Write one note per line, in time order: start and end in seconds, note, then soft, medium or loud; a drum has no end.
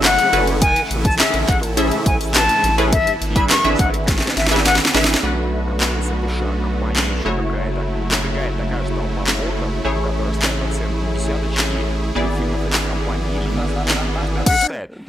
0.00 0.18 F#1 loud
0.00 2.89 C#3 medium
0.00 0.59 F#3 medium
0.00 2.89 A3 medium
0.00 0.19 C#4 medium
0.00 0.19 E4 medium
0.00 5.19 E4 loud
0.00 0.19 F#4 medium
0.00 0.19 A4 medium
0.00 0.19 E5 medium
0.00 closed hi-hat medium
0.04 0.45 F#5 medium
0.04 snare loud
0.04 clap loud
0.04 clap medium
0.18 closed hi-hat medium
0.33 0.76 F#1 loud
0.33 0.62 C#4 medium
0.33 0.62 E4 medium
0.33 0.62 F#4 medium
0.33 0.62 A4 medium
0.33 0.62 B4 medium
0.33 closed hi-hat medium
0.47 closed hi-hat medium
0.62 5.19 E3 medium
0.62 0.81 G#5 loud
0.62 kick loud
0.62 closed hi-hat loud
0.76 closed hi-hat medium
0.91 1.23 A1 medium
0.91 closed hi-hat medium
1.05 1.15 A5 medium
1.05 kick loud
1.05 closed hi-hat medium
1.19 1.59 C#4 medium
1.19 1.59 E4 medium
1.19 1.59 G#4 medium
1.19 1.59 A4 medium
1.19 1.39 E5 medium
1.19 1.59 E5 medium
1.19 snare loud
1.19 clap medium
1.19 clap loud
1.19 closed hi-hat medium
1.34 1.45 A1 loud
1.34 closed hi-hat medium
1.48 1.91 A1 medium
1.48 1.58 F#5 medium
1.48 kick loud
1.48 clap medium
1.48 closed hi-hat medium
1.63 closed hi-hat medium
1.77 2.45 C#4 medium
1.77 2.46 E4 medium
1.77 2.46 G#4 medium
1.77 2.46 A4 medium
1.77 2.46 E5 medium
1.77 closed hi-hat loud
1.91 closed hi-hat medium
2.06 2.49 A1 loud
2.06 2.16 G#5 medium
2.06 kick loud
2.06 closed hi-hat medium
2.21 closed hi-hat medium
2.35 2.76 A5 medium
2.35 snare loud
2.35 clap loud
2.35 clap medium
2.35 closed hi-hat medium
2.49 closed hi-hat medium
2.64 3.07 A1 medium
2.64 closed hi-hat medium
2.78 2.92 C#4 medium
2.78 2.92 E4 medium
2.78 2.92 G#4 medium
2.78 2.92 A4 medium
2.78 2.92 B4 medium
2.78 closed hi-hat medium
2.93 5.21 D3 medium
2.93 5.21 B3 medium
2.93 3.12 E5 loud
2.93 kick loud
2.93 closed hi-hat loud
3.07 closed hi-hat medium
3.21 3.54 G#1 medium
3.21 closed hi-hat medium
3.36 3.55 D4 medium
3.36 3.55 E4 medium
3.36 3.55 G#4 medium
3.36 3.55 B4 medium
3.36 3.55 E5 medium
3.36 3.45 B5 medium
3.36 kick loud
3.36 closed hi-hat medium
3.50 3.69 C#6 medium
3.50 snare loud
3.50 clap medium
3.50 clap loud
3.50 closed hi-hat medium
3.64 3.75 G#1 loud
3.64 4.23 D4 medium
3.64 4.23 E4 medium
3.64 4.23 G#4 medium
3.64 4.23 B4 medium
3.64 4.23 E5 medium
3.64 closed hi-hat medium
3.79 4.22 G#1 medium
3.79 3.89 F#5 medium
3.79 kick loud
3.79 closed hi-hat medium
3.94 closed hi-hat medium
4.08 kick medium
4.08 snare medium
4.08 closed hi-hat medium
4.18 snare medium
4.22 closed hi-hat medium
4.27 snare medium
4.37 4.80 G#1 loud
4.37 4.46 E5 medium
4.37 snare medium
4.37 closed hi-hat medium
4.46 snare medium
4.51 4.80 D4 medium
4.51 4.80 E4 medium
4.51 4.81 G#4 medium
4.51 4.81 B4 medium
4.51 4.81 E5 medium
4.51 closed hi-hat medium
4.56 snare medium
4.66 4.75 F#5 loud
4.66 snare medium
4.66 clap medium
4.66 closed hi-hat medium
4.75 snare medium
4.80 closed hi-hat medium
4.85 snare loud
4.94 5.16 G#1 medium
4.94 5.22 D4 medium
4.94 5.23 E4 medium
4.94 5.23 G#4 medium
4.94 5.23 B4 medium
4.94 5.04 E5 medium
4.94 5.23 E5 medium
4.94 snare medium
4.94 open hi-hat medium
5.04 snare loud
5.09 closed hi-hat medium
5.14 snare loud
5.23 7.21 B1 medium
5.23 7.23 D3 medium
5.23 7.21 A3 medium
5.23 12.12 A3 medium
5.23 7.23 B3 medium
5.23 7.21 D4 medium
5.23 7.23 F#4 medium
5.23 7.21 F#4 medium
5.23 7.22 B4 medium
5.81 snare medium
5.81 clap loud
6.96 snare medium
6.96 clap loud
7.25 9.81 F#1 medium
7.25 12.12 C#3 medium
7.25 9.82 F#3 medium
7.25 9.81 A3 medium
7.25 9.81 E4 medium
7.25 14.43 E4 medium
7.25 9.81 F#4 medium
7.25 9.81 C#5 medium
8.12 snare medium
8.12 clap loud
9.27 snare medium
9.27 clap loud
9.84 12.12 A1 medium
9.84 12.11 A3 medium
9.84 12.12 E4 medium
9.84 14.42 G#4 medium
9.84 12.12 G#4 medium
9.84 12.12 C#5 medium
10.42 snare medium
10.42 clap loud
11.58 snare medium
11.58 clap loud
12.15 14.42 G#1 medium
12.15 14.44 D3 medium
12.15 14.42 B3 medium
12.15 14.44 B3 medium
12.15 14.42 E4 medium
12.15 14.43 G#4 medium
12.15 14.43 D5 medium
12.73 snare medium
12.73 clap loud
13.89 snare medium
13.89 clap loud
14.46 14.68 D3 medium
14.46 14.68 A3 medium
14.46 14.68 B3 medium
14.46 14.68 F#4 medium
14.46 14.65 F#5 loud
14.46 kick loud
14.46 closed hi-hat loud
14.46 crash loud
14.61 closed hi-hat medium